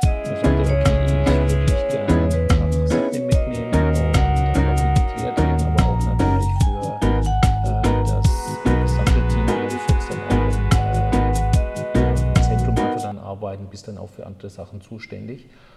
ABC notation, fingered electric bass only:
X:1
M:4/4
L:1/8
Q:"Swing 16ths" 1/4=73
K:G#m
V:1 name="Fingered electric bass" clef=bass
z C,, C,, C,, z E,, D,, z | z D,, C,, C,, z D,, A,,, F,,, | z G,,, G,,, G,,, z B,,, A,,, z | z G,,, G,,, G,,, z B,,, A,,, z |]